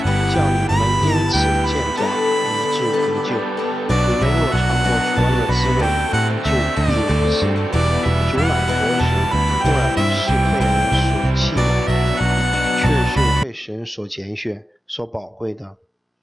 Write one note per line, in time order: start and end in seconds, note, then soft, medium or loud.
0.03 0.33 G1 medium
0.03 0.70 G3 medium
0.03 1.96 B3 medium
0.03 0.70 B3 medium
0.03 1.96 E4 medium
0.03 1.96 G4 medium
0.03 1.96 B4 medium
0.03 0.37 F#5 loud
0.07 0.71 E4 medium
0.07 0.72 G4 medium
0.36 0.65 G1 medium
0.36 0.69 G5 loud
0.69 0.98 G1 medium
0.69 1.02 G3 medium
0.69 1.02 B3 medium
0.69 1.02 E4 medium
0.69 1.01 G4 medium
0.69 1.15 B5 loud
1.02 1.30 G1 medium
1.02 1.67 G3 medium
1.02 1.67 B3 medium
1.02 1.65 E4 medium
1.02 1.64 G4 medium
1.15 1.30 A5 loud
1.33 1.89 D2 medium
1.33 1.96 G3 medium
1.33 1.99 B3 medium
1.33 1.97 E4 medium
1.33 1.97 G4 medium
1.33 1.67 G5 loud
1.65 1.96 B3 soft
1.65 1.97 E4 medium
1.65 1.98 G4 medium
1.65 1.97 B5 loud
1.97 3.24 G2 medium
1.97 3.24 D3 medium
1.97 2.60 G3 medium
1.97 3.88 B3 medium
1.97 2.61 B3 medium
1.97 3.87 D4 medium
1.97 2.62 D4 medium
1.97 3.88 G4 medium
1.97 3.25 G4 medium
1.97 3.88 A4 medium
1.97 2.62 A4 medium
1.97 3.54 B5 loud
2.62 2.94 G3 medium
2.62 2.93 B3 medium
2.62 2.93 D4 medium
2.62 2.92 A4 medium
2.93 3.58 G3 medium
2.93 3.58 B3 medium
2.93 3.58 D4 medium
2.93 3.56 A4 medium
3.25 3.88 G2 medium
3.25 3.88 D3 medium
3.25 3.88 G3 medium
3.25 3.88 B3 medium
3.25 3.89 D4 medium
3.25 3.89 G4 medium
3.57 3.89 B3 medium
3.57 3.89 D4 medium
3.57 3.90 A4 medium
3.89 4.12 B1 loud
3.89 4.21 B2 medium
3.89 4.19 F#3 medium
3.89 4.20 B3 medium
3.89 5.80 B3 medium
3.89 4.15 D4 medium
3.89 4.21 D4 loud
3.89 5.80 D4 medium
3.89 4.15 F#4 medium
3.89 4.21 F#4 medium
3.89 5.80 F#4 medium
3.89 4.15 B4 medium
3.89 5.80 B4 medium
3.89 4.16 D5 medium
3.89 4.25 D5 loud
4.20 4.44 B1 medium
4.20 4.37 F#3 medium
4.20 4.38 B3 medium
4.20 4.45 D4 medium
4.20 4.37 D4 medium
4.20 4.45 F#4 medium
4.20 4.36 F#4 medium
4.20 4.46 B4 medium
4.20 4.46 D5 medium
4.20 4.55 E5 loud
4.37 4.69 B3 soft
4.37 4.69 D4 medium
4.37 4.68 F#4 medium
4.53 4.98 B1 medium
4.53 5.16 F#3 medium
4.53 4.86 B3 medium
4.53 5.02 D4 medium
4.53 4.84 D4 medium
4.53 5.02 F#4 medium
4.53 4.84 F#4 loud
4.53 5.02 B4 medium
4.53 5.02 D5 medium
4.53 5.20 F#5 loud
4.69 4.84 B3 soft
4.69 4.84 D4 medium
4.69 4.84 F#4 medium
4.84 5.17 B2 medium
4.84 5.15 F#3 medium
4.84 5.16 B3 medium
4.84 5.16 D4 medium
4.84 5.17 F#4 loud
5.16 5.40 B1 loud
5.16 5.33 F#3 medium
5.16 5.33 B3 medium
5.16 5.42 D4 medium
5.16 5.33 D4 medium
5.16 5.42 F#4 medium
5.16 5.31 F#4 medium
5.16 5.42 B4 medium
5.16 5.42 D5 medium
5.16 5.52 A5 loud
5.33 5.64 B3 soft
5.33 5.64 D4 soft
5.33 5.63 F#4 medium
5.48 5.81 B1 medium
5.48 5.81 B3 medium
5.48 5.81 D4 medium
5.48 5.80 D4 medium
5.48 5.81 F#4 medium
5.48 5.79 F#4 medium
5.48 5.81 B4 medium
5.48 5.80 D5 medium
5.48 5.81 B5 loud
5.64 5.79 B3 medium
5.64 5.80 D4 soft
5.64 5.81 F#4 medium
5.79 6.04 D2 loud
5.79 6.10 D3 medium
5.79 6.12 A3 medium
5.79 6.12 C4 medium
5.79 7.72 C4 medium
5.79 7.71 D4 medium
5.79 6.07 G4 medium
5.79 6.07 A4 medium
5.79 7.71 A4 medium
5.79 6.07 C5 medium
5.79 6.07 D5 medium
5.79 6.12 G5 loud
5.83 6.11 F#4 loud
6.12 6.36 A2 medium
6.12 6.29 D3 medium
6.12 6.29 A3 medium
6.12 6.28 C4 medium
6.12 6.45 F#4 medium
6.12 6.37 G4 medium
6.12 6.30 G4 medium
6.12 6.37 A4 medium
6.12 6.38 C5 medium
6.12 6.38 D5 medium
6.12 6.28 F#5 loud
6.29 6.61 A3 soft
6.29 6.60 C4 soft
6.44 6.68 D2 medium
6.44 7.07 D3 medium
6.44 6.77 A3 medium
6.44 6.76 C4 medium
6.44 6.75 F#4 medium
6.44 6.94 A4 medium
6.44 6.94 C5 medium
6.44 6.94 D5 medium
6.44 6.78 E5 loud
6.60 6.75 A3 soft
6.60 6.76 C4 medium
6.60 6.77 G4 medium
6.76 7.00 D2 medium
6.76 7.07 D3 medium
6.76 7.07 A3 medium
6.76 7.08 C4 medium
6.76 7.09 F#4 medium
6.76 7.49 D5 loud
7.08 7.32 D2 loud
7.08 7.25 D3 medium
7.08 7.25 A3 medium
7.08 7.24 C4 medium
7.08 7.39 F#4 medium
7.08 7.33 G4 medium
7.08 7.26 G4 medium
7.08 7.34 A4 medium
7.08 7.34 C5 medium
7.08 7.34 D5 medium
7.26 7.56 A3 soft
7.26 7.56 C4 medium
7.40 7.64 G2 medium
7.40 7.72 A3 medium
7.40 7.71 C4 medium
7.40 7.71 F#4 medium
7.40 7.72 G4 medium
7.40 7.73 A4 medium
7.40 7.73 C5 medium
7.40 7.73 D5 medium
7.56 7.73 A3 medium
7.56 7.73 C4 soft
7.56 7.73 G4 medium
7.72 7.96 E1 loud
7.72 8.05 E2 medium
7.72 8.05 B2 medium
7.72 8.04 E3 loud
7.72 9.63 G3 medium
7.72 8.04 G3 loud
7.72 8.05 B3 medium
7.72 9.63 B3 medium
7.72 9.63 E4 medium
7.72 8.04 E4 loud
7.72 7.98 F#4 medium
7.72 8.06 F#4 medium
7.72 7.99 G4 medium
7.72 7.98 B4 medium
7.72 8.07 D5 loud
7.72 7.99 E5 loud
7.72 9.63 F#5 medium
8.05 8.28 E1 loud
8.05 8.21 E3 medium
8.05 8.21 G3 medium
8.05 8.20 B3 medium
8.05 8.37 E4 medium
8.05 8.30 F#4 medium
8.05 8.20 F#4 medium
8.05 8.30 G4 medium
8.05 8.30 B4 medium
8.05 8.37 E5 loud
8.05 8.30 E5 medium
8.21 8.54 E3 soft
8.21 8.53 G3 medium
8.21 8.52 B3 medium
8.21 8.52 F#4 medium
8.35 8.82 E1 loud
8.35 8.68 E3 medium
8.35 8.68 G3 medium
8.35 8.67 B3 medium
8.35 8.66 E4 medium
8.35 8.86 F#4 medium
8.35 8.86 G4 medium
8.35 8.86 B4 medium
8.35 8.86 E5 medium
8.35 9.02 F#5 loud
8.53 8.67 E3 soft
8.53 8.68 G3 soft
8.53 8.68 B3 medium
8.53 8.68 F#4 medium
8.68 9.00 E2 medium
8.68 9.00 B2 medium
8.68 8.98 E3 medium
8.68 8.99 G3 medium
8.68 8.99 B3 medium
8.68 9.00 E4 medium
8.68 9.00 F#4 loud
8.99 9.23 E1 loud
8.99 9.16 E3 medium
8.99 9.16 G3 medium
8.99 9.15 B3 medium
8.99 9.31 E4 medium
8.99 9.15 F#4 medium
8.99 9.25 F#4 medium
8.99 9.26 G4 medium
8.99 9.26 B4 medium
8.99 9.26 E5 medium
8.99 9.34 A5 loud
9.16 9.49 E3 soft
9.16 9.48 G3 medium
9.16 9.48 B3 medium
9.16 9.47 F#4 medium
9.31 9.55 D2 medium
9.31 9.63 E3 medium
9.31 9.63 G3 medium
9.31 9.63 B3 medium
9.31 9.62 E4 medium
9.31 9.64 F#4 medium
9.31 9.63 G4 medium
9.31 9.65 B4 medium
9.31 9.63 E5 medium
9.31 9.66 B5 loud
9.48 9.64 E3 soft
9.48 9.64 G3 soft
9.48 9.65 B3 medium
9.48 9.64 F#4 medium
9.64 9.87 C2 medium
9.64 9.97 C3 medium
9.64 9.96 E3 medium
9.64 11.54 G3 medium
9.64 9.97 G3 medium
9.64 11.54 C4 medium
9.64 9.97 C4 medium
9.64 9.90 E4 medium
9.64 11.54 E4 medium
9.64 9.97 E4 medium
9.64 9.90 G4 medium
9.64 11.54 G4 medium
9.64 9.90 C5 medium
9.64 9.90 E5 loud
9.64 9.96 G5 loud
9.96 10.19 G2 medium
9.96 10.13 E3 medium
9.96 10.13 G3 medium
9.96 10.13 C4 medium
9.96 10.21 E4 medium
9.96 10.12 E4 medium
9.96 10.21 G4 medium
9.96 10.20 C5 medium
9.96 10.21 E5 medium
9.96 10.29 E5 loud
10.13 10.45 G3 soft
10.13 10.44 C4 medium
10.13 10.44 E4 soft
10.27 10.51 C2 medium
10.27 10.90 E3 medium
10.27 10.61 G3 medium
10.27 10.61 C4 medium
10.27 10.76 E4 medium
10.27 10.59 E4 medium
10.27 10.76 G4 medium
10.27 10.77 C5 medium
10.27 10.77 E5 medium
10.27 10.60 G5 medium
10.45 10.61 G3 soft
10.45 10.61 C4 medium
10.45 10.61 E4 medium
10.60 10.82 C2 medium
10.60 10.93 C3 medium
10.60 10.92 E3 medium
10.60 10.93 G3 medium
10.60 10.93 C4 medium
10.60 10.93 E4 medium
10.60 11.28 G5 loud
10.92 11.14 C2 loud
10.92 11.09 E3 medium
10.92 11.09 G3 medium
10.92 11.09 C4 medium
10.92 11.16 E4 medium
10.92 11.08 E4 medium
10.92 11.17 G4 medium
10.92 11.17 C5 medium
10.92 11.17 E5 medium
11.09 11.41 G3 soft
11.09 11.41 C4 medium
11.09 11.39 E4 medium
11.23 11.46 C2 medium
11.23 11.55 G3 medium
11.23 11.54 C4 medium
11.23 11.54 E4 medium
11.23 11.56 E4 medium
11.23 11.56 G4 medium
11.23 11.56 C5 medium
11.23 11.56 E5 medium
11.41 11.57 G3 soft
11.41 11.57 C4 medium
11.41 11.56 E4 medium
11.55 11.79 B1 loud
11.55 11.88 B2 medium
11.55 11.87 F#3 medium
11.55 13.43 F#3 medium
11.55 13.43 B3 medium
11.55 11.88 B3 medium
11.55 11.81 D4 medium
11.55 11.89 D4 medium
11.55 13.43 D4 medium
11.55 11.82 F#4 medium
11.55 13.43 F#4 medium
11.55 11.89 F#4 medium
11.55 11.82 B4 medium
11.55 11.82 D5 loud
11.55 11.89 D5 loud
11.87 12.10 B1 medium
11.87 12.04 F#3 medium
11.87 12.05 B3 medium
11.87 12.12 D4 medium
11.87 12.05 D4 medium
11.87 12.12 F#4 medium
11.87 12.04 F#4 medium
11.87 12.12 B4 medium
11.87 12.12 D5 medium
11.87 12.22 E5 loud
12.05 12.37 B3 soft
12.05 12.36 D4 soft
12.05 12.36 F#4 medium
12.19 12.65 B1 medium
12.19 12.82 F#3 medium
12.19 12.52 B3 medium
12.19 12.68 D4 medium
12.19 12.51 D4 medium
12.19 12.68 F#4 medium
12.19 12.50 F#4 medium
12.19 12.68 B4 medium
12.19 12.69 D5 medium
12.19 12.86 F#5 loud
12.37 12.52 B3 soft
12.37 12.53 D4 medium
12.37 12.52 F#4 medium
12.52 12.84 B2 medium
12.52 12.83 F#3 medium
12.52 12.84 B3 medium
12.52 12.85 D4 medium
12.52 12.85 F#4 medium
12.84 13.07 B1 loud
12.84 13.00 F#3 medium
12.84 13.01 B3 medium
12.84 13.08 D4 medium
12.84 13.00 D4 medium
12.84 13.08 F#4 medium
12.84 13.00 F#4 medium
12.84 13.08 B4 medium
12.84 13.08 D5 medium
12.84 13.16 A5 loud
13.01 13.33 B3 soft
13.01 13.32 D4 soft
13.01 13.31 F#4 medium
13.15 13.38 C#2 medium
13.15 13.43 B3 medium
13.15 13.43 D4 medium
13.15 13.43 F#4 medium
13.15 13.43 B4 medium
13.15 13.43 D5 medium
13.15 13.43 B5 loud
13.32 13.43 B3 soft
13.32 13.43 D4 medium
13.32 13.43 F#4 medium